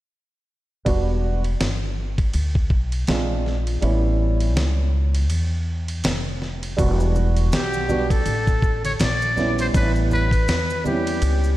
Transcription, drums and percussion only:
0.86 kick, ride
1.44 ride
1.61 snare, hi-hat pedal, ride
2.18 kick, ride
2.33 ride
2.55 kick
2.70 kick
2.92 ride
3.07 snare, hi-hat pedal, ride
3.46 snare
3.67 ride
3.82 ride
4.40 ride
4.57 snare, hi-hat pedal, ride
5.15 ride
5.30 ride
5.88 ride
6.04 snare, hi-hat pedal, ride
6.42 snare
6.63 ride
6.79 kick, ride, maracas
7.00 maracas
7.16 low conga, maracas
7.37 ride, maracas
7.52 snare, hi-hat pedal, ride, maracas
7.73 maracas
7.89 high conga, low conga, maracas
8.10 kick, ride, maracas
8.26 ride, high conga, maracas
8.47 kick, maracas
8.62 kick, maracas
8.85 ride, high conga, maracas
8.99 snare, hi-hat pedal, ride, maracas
9.22 maracas
9.37 snare, low conga, maracas
9.59 ride, maracas
9.74 kick, ride, maracas
9.96 maracas
10.11 low conga, maracas
10.31 kick, ride, maracas
10.48 snare, hi-hat pedal, ride, maracas
10.70 maracas
10.86 high conga, low conga, maracas
11.07 ride, maracas
11.22 ride, high conga, maracas
11.44 maracas

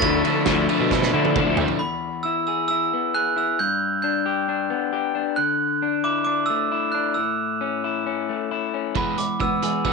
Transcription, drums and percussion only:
0.02 kick, ride
0.25 ride
0.46 kick, snare, ride
0.69 ride
0.91 kick, snare
1.02 snare
1.25 high tom
1.36 kick, mid tom
1.57 floor tom
1.68 floor tom
8.95 kick
9.18 closed hi-hat
9.40 kick
9.62 closed hi-hat
9.85 kick

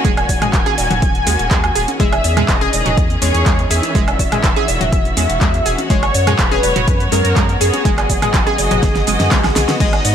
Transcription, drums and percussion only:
0.05 kick, closed hi-hat, shaker
0.17 closed hi-hat, high bongo, high woodblock, shaker
0.29 kick, open hi-hat, high bongo, shaker
0.42 closed hi-hat, mid tom, high woodblock, shaker
0.54 kick, clap, closed hi-hat, shaker
0.66 closed hi-hat, high conga, shaker
0.78 open hi-hat, high bongo, shaker
0.91 closed hi-hat, mid tom, shaker
1.02 kick, closed hi-hat, shaker
1.15 closed hi-hat, shaker
1.27 open hi-hat, high conga, shaker
1.39 closed hi-hat, shaker
1.51 kick, clap, closed hi-hat, shaker
1.64 closed hi-hat, high woodblock, shaker
1.75 open hi-hat, shaker
1.88 closed hi-hat, high conga, shaker
2.00 kick, closed hi-hat, shaker
2.13 closed hi-hat, high bongo, high woodblock, shaker
2.24 open hi-hat, high bongo, shaker
2.37 closed hi-hat, mid tom, high woodblock, shaker
2.49 kick, clap, closed hi-hat, shaker
2.61 closed hi-hat, high conga, shaker
2.73 open hi-hat, high bongo, shaker
2.86 closed hi-hat, mid tom, shaker
2.97 kick, closed hi-hat, shaker
3.10 closed hi-hat, shaker
3.22 open hi-hat, high conga, shaker
3.35 closed hi-hat, shaker
3.46 kick, clap, closed hi-hat, shaker
3.59 closed hi-hat, shaker
3.71 open hi-hat, shaker
3.83 closed hi-hat, high conga, shaker
3.95 kick, closed hi-hat, shaker
4.08 closed hi-hat, high bongo, high woodblock, shaker
4.19 kick, open hi-hat, high bongo, shaker
4.32 closed hi-hat, mid tom, high woodblock, shaker
4.44 kick, clap, closed hi-hat, shaker
4.56 closed hi-hat, high conga, shaker
4.68 open hi-hat, high bongo, shaker
4.81 closed hi-hat, mid tom, shaker
4.93 kick, closed hi-hat, shaker
5.05 closed hi-hat, shaker
5.17 open hi-hat, high conga, shaker
5.30 closed hi-hat, shaker
5.41 kick, clap, closed hi-hat, shaker
5.54 closed hi-hat, shaker
5.66 open hi-hat, shaker
5.78 closed hi-hat, high conga, shaker
5.90 kick, closed hi-hat, shaker
6.03 closed hi-hat, high bongo, high woodblock, shaker
6.14 open hi-hat, high bongo, shaker
6.27 closed hi-hat, mid tom, high woodblock, shaker
6.39 kick, clap, closed hi-hat, shaker
6.52 closed hi-hat, high conga, shaker
6.63 open hi-hat, high bongo, shaker
6.76 closed hi-hat, mid tom, shaker
6.88 kick, closed hi-hat, shaker
7.00 closed hi-hat, shaker
7.12 open hi-hat, high conga, shaker
7.25 closed hi-hat, shaker
7.36 kick, clap, closed hi-hat, shaker
7.49 closed hi-hat, shaker
7.61 open hi-hat, shaker
7.74 closed hi-hat, high conga, shaker
7.85 kick, closed hi-hat, shaker
7.98 clap, closed hi-hat, high bongo, high woodblock, shaker
8.10 kick, open hi-hat, high bongo, shaker
8.22 closed hi-hat, mid tom, high woodblock, shaker
8.34 kick, clap, closed hi-hat, shaker
8.47 closed hi-hat, high conga, shaker
8.58 open hi-hat, high bongo, shaker
8.71 closed hi-hat, mid tom, shaker
8.83 kick, snare, closed hi-hat, shaker
8.95 snare, closed hi-hat, shaker
9.07 open hi-hat, high conga, shaker
9.20 snare, closed hi-hat, shaker
9.32 kick, snare, clap, closed hi-hat, shaker
9.44 snare, closed hi-hat, high woodblock, shaker
9.56 snare, open hi-hat, shaker
9.69 snare, closed hi-hat, high conga, shaker
9.80 kick, closed hi-hat, crash, shaker
9.93 closed hi-hat, high bongo, high woodblock, shaker
10.05 open hi-hat, high bongo, shaker

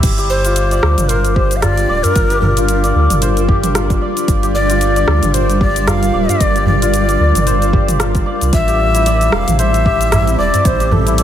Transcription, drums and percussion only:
0.03 kick, closed hi-hat, crash, shaker
0.18 closed hi-hat, shaker
0.45 closed hi-hat, shaker
0.56 closed hi-hat, shaker
0.71 closed hi-hat, shaker
0.83 cross-stick
0.98 closed hi-hat, mid tom, shaker
1.09 closed hi-hat, shaker
1.25 closed hi-hat, shaker
1.36 kick
1.51 closed hi-hat, shaker
1.62 cross-stick, closed hi-hat, udu, shaker
1.77 closed hi-hat, shaker
2.04 closed hi-hat, udu, shaker
2.16 kick, closed hi-hat, shaker
2.30 closed hi-hat, shaker
2.42 mid tom, udu
2.57 closed hi-hat, shaker
2.68 closed hi-hat, shaker
2.84 closed hi-hat, shaker
3.10 closed hi-hat, mid tom, shaker
3.22 closed hi-hat, shaker
3.37 closed hi-hat, shaker
3.48 kick, udu
3.63 closed hi-hat, mid tom, shaker
3.75 cross-stick, closed hi-hat, shaker
3.90 kick, closed hi-hat, shaker
4.17 closed hi-hat, shaker
4.28 kick, closed hi-hat, shaker
4.43 closed hi-hat, shaker
4.70 closed hi-hat, shaker
4.81 closed hi-hat, shaker
4.96 closed hi-hat, shaker
5.08 cross-stick
5.23 closed hi-hat, mid tom, shaker
5.34 closed hi-hat, shaker
5.50 closed hi-hat, shaker
5.61 kick
5.76 closed hi-hat, shaker
5.87 cross-stick, closed hi-hat, udu, shaker
6.03 closed hi-hat, shaker
6.29 closed hi-hat, udu, shaker
6.41 kick, closed hi-hat, shaker
6.56 closed hi-hat, shaker
6.66 mid tom, udu
6.82 closed hi-hat, shaker
6.94 closed hi-hat, shaker
7.09 closed hi-hat, shaker
7.35 closed hi-hat, mid tom, shaker
7.47 closed hi-hat, shaker
7.62 closed hi-hat, shaker
7.73 kick, udu
7.88 closed hi-hat, mid tom, shaker
8.00 cross-stick, closed hi-hat, shaker
8.15 kick, closed hi-hat, shaker
8.41 closed hi-hat, shaker
8.53 kick, closed hi-hat, shaker
8.68 closed hi-hat, shaker
8.95 closed hi-hat, shaker
9.06 closed hi-hat, shaker
9.21 closed hi-hat, shaker
9.32 cross-stick
9.48 closed hi-hat, mid tom, shaker
9.59 closed hi-hat, shaker
9.74 closed hi-hat, shaker
9.86 kick
10.01 closed hi-hat, shaker
10.12 cross-stick, closed hi-hat, udu, shaker
10.27 closed hi-hat, shaker
10.54 closed hi-hat, udu, shaker
10.65 kick, closed hi-hat, shaker
10.80 closed hi-hat, shaker
10.91 mid tom, udu
11.07 closed hi-hat, shaker
11.18 closed hi-hat, shaker

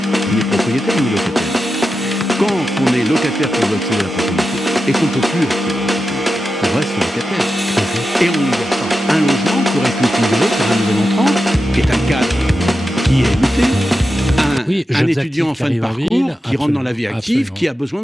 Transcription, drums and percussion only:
0.03 ride
0.13 snare
0.22 ride
0.33 ride
0.41 kick, ride
0.51 snare
0.59 snare, ride
0.70 ride
0.78 ride
0.89 snare
0.98 kick, ride
1.17 snare, ride
1.26 kick
1.36 snare, open hi-hat
1.45 ride
1.55 snare, open hi-hat
1.64 ride
1.74 ride
1.82 snare, open hi-hat
1.91 kick, ride
2.11 ride
2.21 kick
2.30 snare, ride
2.48 kick, ride
2.68 ride
2.77 kick
2.87 snare, ride
3.06 ride
3.15 snare
3.24 ride
3.35 ride
3.43 kick, ride
3.53 snare
3.62 snare, ride
3.71 ride
3.82 ride
3.91 snare
4.00 kick, ride
4.19 snare, ride
4.28 kick
4.38 snare, open hi-hat
4.48 ride
4.57 ride
4.66 snare
4.75 snare, ride
4.85 ride
4.94 snare, ride
5.04 ride
5.13 ride
5.22 snare, ride
5.31 ride
5.42 ride
5.50 snare, ride
5.70 ride
5.89 snare, ride
6.08 ride
6.26 snare, ride
6.36 ride
6.45 ride
6.63 snare, ride
6.74 ride
6.82 ride
7.01 snare, ride
7.21 ride
7.40 snare, open hi-hat
7.49 ride
7.59 open hi-hat
7.68 ride
7.77 snare, ride
7.87 open hi-hat
7.96 ride
8.15 snare, ride
8.34 ride
8.52 snare, ride
8.71 snare, ride
8.90 snare, ride
9.09 snare, ride
9.28 snare, ride
9.38 ride
9.46 snare, ride
9.66 snare, ride
9.76 ride
9.85 snare, ride
10.03 snare, ride
10.13 snare
10.22 snare, ride
10.32 snare
10.41 snare, open hi-hat
10.51 snare, ride
10.60 snare, ride
10.71 snare
11.26 snare
11.36 snare
11.46 snare
11.54 kick, ride
11.74 ride
11.84 kick
11.92 snare, ride
12.12 ride
12.21 snare
12.30 ride
12.41 ride
12.49 kick, ride
12.60 snare
12.68 snare, ride
12.79 ride
12.87 ride
12.97 snare
13.05 kick, ride
13.24 snare, ride
13.34 kick
13.43 snare, open hi-hat
13.53 ride
13.62 snare, open hi-hat
13.72 ride
13.81 ride
13.91 snare, open hi-hat
14.00 kick, ride
14.19 ride
14.29 kick
14.38 snare, ride

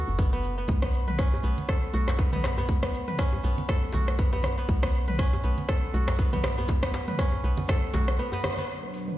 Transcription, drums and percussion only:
0.08 shaker
0.19 kick, shaker
0.33 shaker
0.44 shaker
0.58 shaker
0.68 kick, djembe tone, high conga, shaker
0.82 kick, cross-stick
0.93 shaker
1.07 mid tom, high conga, shaker
1.19 kick, cross-stick, shaker
1.33 djembe tone, shaker
1.43 high conga, shaker
1.58 low conga, shaker
1.69 kick, cross-stick, shaker
1.94 high conga, shaker
2.08 cross-stick, djembe slap, djembe tone, shaker
2.19 kick, shaker
2.33 mid tom, low conga
2.44 cross-stick, djembe slap, shaker
2.58 djembe tone, shaker
2.69 kick, high conga, shaker
2.83 kick, cross-stick
2.94 shaker
3.08 mid tom, shaker
3.19 kick, cross-stick, shaker
3.33 djembe tone, shaker
3.43 high conga, shaker
3.58 low conga, shaker
3.68 kick, cross-stick, high conga, djembe tone, shaker
3.92 djembe slap, high conga, low conga, shaker
4.08 cross-stick, high conga, shaker
4.19 kick, shaker
4.33 djembe tone
4.43 cross-stick, djembe tone, low conga, shaker
4.58 shaker
4.68 kick, djembe tone, high conga, shaker
4.83 kick, cross-stick
4.94 shaker
5.08 mid tom, high conga, shaker
5.19 kick, cross-stick, shaker
5.33 djembe tone, shaker
5.43 high conga, shaker
5.58 low conga, shaker
5.69 kick, cross-stick, shaker
5.94 high conga, shaker
6.08 cross-stick, djembe slap, djembe tone, shaker
6.19 kick, shaker
6.33 mid tom, low conga
6.44 cross-stick, djembe slap, shaker
6.58 djembe tone, shaker
6.68 kick, djembe slap, high conga, djembe tone, shaker
6.83 kick, cross-stick, shaker
6.94 djembe slap, shaker
7.08 mid tom, high conga, shaker
7.19 kick, cross-stick, shaker
7.32 djembe tone, shaker
7.44 high conga, shaker
7.57 low conga, shaker
7.68 kick, cross-stick, high conga, djembe tone, shaker
7.94 djembe slap, high conga, low conga, shaker
8.08 cross-stick, high conga, shaker
8.19 shaker
8.32 djembe tone, shaker
8.44 cross-stick, djembe tone, low conga, shaker
8.57 low conga, shaker
8.69 shaker
8.94 open hi-hat, shaker
9.08 mid tom, shaker

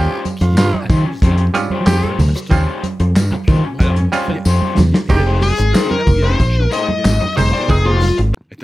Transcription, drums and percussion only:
0.10 muted conga
0.25 closed hi-hat, tambourine, high conga
0.41 closed hi-hat
0.57 snare, clap, closed hi-hat, tambourine
0.74 muted conga, high conga
0.90 kick, closed hi-hat, tambourine, high conga, low conga
1.22 kick, closed hi-hat, tambourine
1.38 closed hi-hat
1.54 closed hi-hat, tambourine
1.70 high conga
1.87 snare, clap, closed hi-hat, tambourine
2.04 muted conga, high conga
2.19 open hi-hat, tambourine, high conga, low conga
2.51 kick, closed hi-hat, tambourine, muted conga, low conga
2.67 muted conga
2.83 closed hi-hat, high conga
3.00 closed hi-hat
3.16 snare, clap, closed hi-hat, tambourine
3.32 high conga
3.48 kick, closed hi-hat, tambourine, high conga, low conga
3.80 kick, closed hi-hat, tambourine, muted conga
3.96 closed hi-hat
4.13 closed hi-hat, tambourine
4.28 high conga
4.45 tambourine
4.62 muted conga, high conga
4.77 snare, tambourine, high conga, low conga
4.94 snare
5.09 kick, crash, tambourine, muted conga, low conga
5.41 open hi-hat, tambourine, high conga
5.59 closed hi-hat
5.74 snare, clap, closed hi-hat, tambourine, muted conga
5.91 muted conga, high conga
6.07 kick, open hi-hat, tambourine, low conga
6.39 kick, closed hi-hat, tambourine, muted conga
6.71 closed hi-hat, tambourine
6.88 high conga
7.05 snare, clap, closed hi-hat, tambourine
7.22 high conga
7.37 open hi-hat, tambourine, high conga, low conga
7.68 kick, closed hi-hat, tambourine, low conga
7.86 muted conga
8.02 open hi-hat, tambourine, high conga
8.18 closed hi-hat

